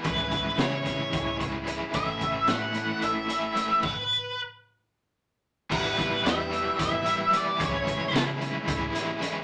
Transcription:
Already playing: E5
0.04 C#2 C#3 E3 G#3 C#4 E4 G#4 B4 C#5 G#5, kick, closed hi-hat
0.31 kick, closed hi-hat
0.58 C#3 E3 G#3 C#4 E4 C#5, snare, closed hi-hat
0.85 C#4 E4, kick, snare, closed hi-hat
0.90 G#3
1.13 C#2, kick, closed hi-hat
1.40 G#3 C#4 E4, kick, closed hi-hat
1.66 E3 G#3 C#4 E4, closed hi-hat
1.93 A1 A2 E3 A3 C#4 E4 A4 C#5 E5 A5, kick, closed hi-hat
2.21 kick, closed hi-hat
2.47 A2 E3 A3 C#4 E4 F#5, snare, closed hi-hat
2.74 A3 C#4 E4, closed hi-hat
3.02 A1 E5, closed hi-hat
3.29 A3 C#4 E4, closed hi-hat
3.55 E3 A3 C#4 E4, closed hi-hat
3.83 B4, kick, crash
5.70 E1 E2 B2 E3 G3 B3 E4 G4 B4 E5 G5, kick, crash
5.98 E3 G3 B3 E4, kick, snare, closed hi-hat
6.23 E2 E3 G3 B3 E4 E5, snare, closed hi-hat
6.50 E2 B2 E3 G3 B3 E4, closed hi-hat
6.78 E1 E3 G3 B3 E4 E5, kick, snare, closed hi-hat
7.05 E3 G3 B3 E4, closed hi-hat
7.32 E2 B2 E3 G3 B3 E4, closed hi-hat
7.36 D5
7.58 C#2 C#3 E3 G#3 C#4 E4 G#4 C#5 G#5, kick, closed hi-hat
7.63 C#5
7.87 G#3 C#4 E4, kick, closed hi-hat
8.13 C#3 E3 G#3 C#4 E4, snare, closed hi-hat
8.41 C#3 E3 G#3 C#4 E4, closed hi-hat
8.67 C#2 E3 G#3 C#4 E4, kick, closed hi-hat
8.95 G#3 C#4 E4, snare, closed hi-hat
9.21 C#3 E3 G#3 C#4 E4, closed hi-hat

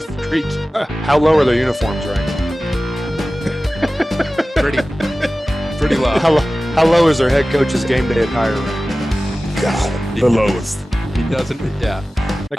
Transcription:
0.09 G1 G2 D3
0.19 A#4
0.43 G1 G2 D3
0.89 A1 A2 E3 A3
1.12 G1 G2 D3
1.23 G1 G2 D3
1.34 G1 G2 D3 D5
1.47 G1 G2 D3
1.81 G1 G2 D3 G3 D5, kick, closed hi-hat
2.04 G1 G2 D3, closed hi-hat
2.16 D2 D3 A3 D4, kick
2.27 snare, closed hi-hat
2.38 F2 F3 C4, kick
2.49 C5, muted overdriven electric guitar stroke, muted fingered electric bass stroke, closed hi-hat
2.61 A#1 A#2 F3 A#3
2.73 A#4, kick, closed hi-hat
2.96 closed hi-hat
3.07 G1 G2 D3
3.18 G1 G2 D3, snare, closed hi-hat
3.30 G1 G2 D3
3.41 G1 G2 D3, closed hi-hat
3.64 D5, kick, closed hi-hat
3.76 G1 G2 D3
3.88 D5, closed hi-hat
4.11 G1 G2 D3, snare, closed hi-hat
4.34 C5, closed hi-hat
4.56 A1 A2 E3 A3, kick, closed hi-hat
4.79 G1 G2 D3, closed hi-hat
4.90 G1 G2 D3
5.02 G1 G2 D3 D5, snare, closed hi-hat
5.13 G1 G2 D3
5.25 closed hi-hat
5.47 G1 G2 D3 G3 D5, kick, closed hi-hat
5.70 G1 G2 D3, closed hi-hat
5.82 D2 D3 A3 D4, kick
5.93 C5, snare, closed hi-hat
6.04 F2 F3 C4, kick
6.15 muted overdriven electric guitar stroke, muted fingered electric bass stroke, closed hi-hat
6.26 A#1 A#2 F3 A#3
6.39 A#4, kick, closed hi-hat
6.61 closed hi-hat
6.72 G1 G2 D3
6.83 G1 G2 D3 D5, snare, closed hi-hat
6.95 G1 G2 D3
7.06 G1 G2 D3, closed hi-hat
7.29 A1 A2 E3 C5, kick, closed hi-hat
7.39 C2 C3 G3 C4
7.53 snare, closed hi-hat
7.74 snare, closed hi-hat
7.97 G1 G2 D3 G3 A#4, kick, closed hi-hat
8.19 A1 A2 E3 G4, snare
8.30 C2 C3 G3 C4
8.43 snare
8.55 snare
8.64 G1 G2 D3 G3, snare
8.87 D2 D3 A3 D4, snare
9.00 snare
9.10 G1 G2 D3 G3, kick, crash
9.33 G1 G2 D3
9.44 G1 G2 D3
9.55 C2 C3 G3 C4, snare, open hi-hat
9.78 G1 G2 D3 G3, kick
10.02 open hi-hat
10.12 G1 G2 D3
10.24 G1 G2 D3
10.34 G1 G2 D3
10.46 A#1 A#2 F3, snare, open hi-hat
10.57 G1 G2 D3
10.92 A1 A2 E3, kick, open hi-hat
11.04 G1 G2 D3
11.15 D#2 D#3 A#3, kick
11.27 G1 G2 D3
11.38 snare, open hi-hat
11.59 G1 G2 D3
11.83 G1 G2 D3, kick, open hi-hat
12.17 G1 G2 D3 G3, kick
12.29 snare, open hi-hat
12.39 G1 G2 D3

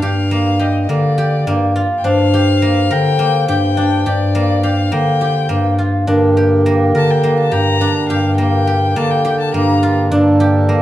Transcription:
Already playing: A#3 D4 A#4 D5
0.02 G2 G4 F5
0.31 A#3
0.59 G4 D#5
0.82 D#5
0.89 D3 A#3 D5
1.18 G4
1.47 G2 A#3
1.76 F4
1.99 G5
2.04 G2 D4 C5 F5
2.34 G4
2.62 A#3
2.91 D3 A#4 G5
3.19 A#3
3.48 G2 G4 G5
3.77 D4
4.06 G2 G4 D5
4.35 A#3
4.63 G4 F5
4.92 D3 A#3 G5
5.21 G4
5.49 G2 A#3
5.79 F4
6.07 G2 D3 A#3 D4 G4 A#4
6.37 G4
6.66 A#3
6.94 D3 A#4 A5
7.11 G5
7.23 A#3
7.40 A5
7.52 G2 G4 A#5
7.81 D4
8.09 G2 G4 F5
8.38 A#3 G5
8.67 G4
8.96 D3 A#3 A5
9.11 G5
9.25 G4
9.41 A5
9.54 G2 A#3 A#5
9.83 F4
10.12 G2 D4 A4 D5
10.40 G4
10.69 A#3

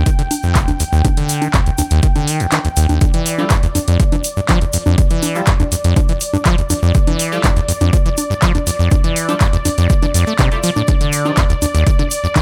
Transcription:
Already playing: G5
0.06 D#3, kick, closed hi-hat, shaker
0.19 D3, closed hi-hat, shaker
0.31 open hi-hat, high conga, shaker
0.43 F2, shaker
0.55 D#1, kick, clap, closed hi-hat, shaker
0.68 D2, closed hi-hat, high conga, shaker
0.80 D#2, open hi-hat, shaker
0.93 D#2, shaker
1.05 kick, closed hi-hat, high conga, shaker
1.17 D3, closed hi-hat, shaker
1.29 open hi-hat, shaker
1.42 D#3, closed hi-hat, high conga, shaker
1.54 F2, kick, clap, closed hi-hat, shaker
1.66 D2, closed hi-hat, shaker
1.78 D#2, open hi-hat, high conga, shaker
1.90 D#2, closed hi-hat, shaker
2.03 D#3, kick, closed hi-hat, shaker
2.16 D3, closed hi-hat, high conga, shaker
2.27 D#3, open hi-hat, shaker
2.40 D2, closed hi-hat, shaker
2.52 D#3, clap, closed hi-hat, high conga, shaker
2.65 D#2, closed hi-hat, shaker
2.76 D#2, open hi-hat, shaker
2.89 D#2, closed hi-hat, high conga, shaker
3.01 D5, kick, closed hi-hat, high conga, shaker
3.13 E3, closed hi-hat, shaker
3.26 open hi-hat, shaker
3.38 F3 G3 E4 F4 A4, high conga, shaker
3.50 G2, kick, clap, closed hi-hat, shaker
3.63 E2, closed hi-hat, shaker
3.75 F2, open hi-hat, high conga, shaker
3.88 F2, closed hi-hat, shaker
4.00 F3, kick, closed hi-hat, shaker
4.12 E3, closed hi-hat, high conga, shaker
4.24 open hi-hat, shaker
4.37 G2, shaker
4.49 F3, kick, clap, closed hi-hat, high conga, shaker
4.61 E2, closed hi-hat, shaker
4.73 F2, open hi-hat, shaker
4.86 F2, high conga, shaker
4.98 kick, closed hi-hat, shaker
5.10 E3, closed hi-hat, shaker
5.23 open hi-hat, high conga, shaker
5.35 F3 G3 E4 F4 A4, shaker
5.46 G2, kick, clap, closed hi-hat, shaker
5.60 E2, closed hi-hat, high conga, shaker
5.72 F2, open hi-hat, shaker
5.84 F2, closed hi-hat, shaker
5.96 F3, kick, closed hi-hat, high conga, shaker
6.08 E3, closed hi-hat, shaker
6.20 open hi-hat, shaker
6.33 G2, high conga, shaker
6.45 F3, kick, clap, closed hi-hat, shaker
6.58 E2, closed hi-hat, shaker
6.70 F2, open hi-hat, high conga, shaker
6.83 F2, shaker
6.94 F2, kick, closed hi-hat, shaker
7.07 E3, closed hi-hat, high conga, shaker
7.19 open hi-hat, shaker
7.32 F3 G3 E4 F4 A4, shaker
7.44 G2, kick, clap, closed hi-hat, high conga, shaker
7.56 E2, closed hi-hat, shaker
7.68 F2, open hi-hat, shaker
7.80 F2, closed hi-hat, high conga, shaker
7.93 F3, kick, closed hi-hat, shaker
8.05 E3, closed hi-hat, shaker
8.17 open hi-hat, high conga, shaker
8.30 G2, shaker
8.42 F3, kick, clap, closed hi-hat, shaker
8.55 E2, closed hi-hat, high conga, shaker
8.67 F2, open hi-hat, shaker
8.79 F2, shaker
8.91 kick, closed hi-hat, high conga, shaker
9.04 E3, closed hi-hat, shaker
9.16 open hi-hat, shaker
9.29 F3 G3 E4 F4 A4, closed hi-hat, high conga, shaker
9.41 G2, kick, clap, closed hi-hat, shaker
9.53 E2, closed hi-hat, shaker
9.65 F2, open hi-hat, high conga, shaker
9.78 F2, closed hi-hat, shaker
9.90 F3, kick, closed hi-hat, shaker
10.02 E3, closed hi-hat, high conga, shaker
10.14 F2, open hi-hat, shaker
10.26 A3, shaker
10.38 C3, kick, clap, closed hi-hat, high conga, shaker
10.52 G3 E4 F4 A4, closed hi-hat, shaker
10.63 F3, open hi-hat, shaker
10.76 A2, high conga, shaker
10.87 D#2, kick, closed hi-hat, high conga, shaker
11.01 D3, closed hi-hat, shaker
11.12 open hi-hat, shaker
11.25 D#3 F3 D4 D#4 G4, high conga, shaker
11.37 F2, kick, clap, closed hi-hat, shaker
11.49 D2, closed hi-hat, shaker
11.62 D#2, open hi-hat, high conga, shaker
11.75 D#2, closed hi-hat, shaker
11.87 D#3, kick, closed hi-hat, shaker
11.99 D3, closed hi-hat, high conga, shaker
12.11 open hi-hat, shaker
12.24 F2, shaker
12.36 D#3, kick, clap, closed hi-hat, high conga, shaker

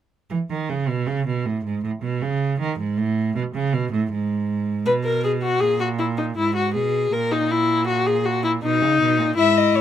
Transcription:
0.30 E3
0.50 D#3
0.69 C#3
0.88 B2
1.07 C#3
1.26 B2
1.46 A2
1.64 G#2
1.83 A2
2.02 B2
2.22 C#3
2.60 D#3
2.79 G#2
2.98 A2
3.35 B2
3.54 C#3
3.73 B2
3.92 A2
4.11 G#2
4.86 B2 B4
5.05 A#4
5.24 G#4
5.43 F#4
5.60 A#2 G#4
5.80 F#4
5.99 E4
6.17 D#4
6.36 G#2 E4
6.56 F#4
6.74 B2 G#4
7.12 A#2 A#4
7.31 D#4
7.50 E4
7.88 F#4
8.06 G#4
8.25 F#4
8.44 E4
8.63 B2 D#4
8.82 C#3
9.00 B2
9.19 A#2
9.37 G#2 E4 E5
9.58 D#5
9.75 A2 C#5

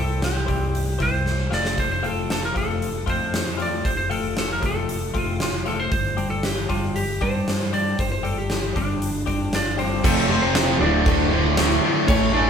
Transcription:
Already playing: C2 C4 E4 G4 C5
0.00 A4
0.22 G4, snare, open hi-hat
0.47 C2 C4 E4 G4 C5, kick, open hi-hat
0.75 open hi-hat
0.99 C2 C4 E4 G4 C5, kick, open hi-hat
1.26 snare
1.51 F1 F3 A3 C4 F4 D5, snare
1.65 snare
1.78 C5, kick, open hi-hat
1.92 C5
2.03 F3 A3 C4 F4 A4, open hi-hat
2.30 A4, snare, open hi-hat
2.45 A#4
2.55 F1 F3 A3 C4 F4 A4, kick, open hi-hat
2.82 open hi-hat
3.06 F2 F3 A3 C4 F4 C5, kick, open hi-hat
3.34 snare, open hi-hat
3.58 F3 A3 C4 F4, open hi-hat
3.62 D5
3.85 F1 C5, kick, open hi-hat
3.97 C5
4.10 F3 A3 C4 F4 A4, open hi-hat
4.37 A4, snare, open hi-hat
4.53 A#4
4.62 F1 F3 A3 C4 F4 A4, kick, open hi-hat
4.89 open hi-hat
5.14 F1 F3 A3 C4 F4, kick, open hi-hat
5.18 F4
5.40 F4, snare, open hi-hat
5.66 F3 A3 C4 F4 A4, open hi-hat
5.80 C5
5.91 G1 C5, kick, open hi-hat
6.17 G3 C4 D4 G4, open hi-hat
6.30 A4
6.43 G4, snare, open hi-hat
6.69 G1 G3 C4 D4 F4 G4, kick, open hi-hat
6.96 G4, open hi-hat
7.21 G2 G3 C4 D4 G4 C5, kick, open hi-hat
7.48 snare, open hi-hat
7.73 G3 C4 D4 G4 D5, open hi-hat
7.99 G1 C5, kick, open hi-hat
8.12 C5
8.23 G3 C4 D4 G4 A4, open hi-hat
8.38 G4
8.50 snare, open hi-hat
8.76 G1 G3 C4 D4 G4, kick, open hi-hat
9.02 open hi-hat
9.26 G1 G3 C4 D4 G4, kick, open hi-hat
9.53 D4 D5, snare, open hi-hat
9.78 G3 C4 D4 G4 C5, open hi-hat
10.04 F1 F2 C3 F3 A3 A4, kick, crash
10.30 F2 C3 F3
10.42 C4 C5
10.54 F2 C3 F3, snare, crash
10.80 D1 D2 A2 D3 D4 D5
11.06 D2 A2 D3, kick, crash
11.32 D2 A2 D3
11.57 D2 A2 D3, snare, crash
11.70 snare
11.82 D2 A2 D3
12.07 A1 A2 E3 A3 C#4 C#5, kick, crash
12.33 A2 E3 A3 D4 D5

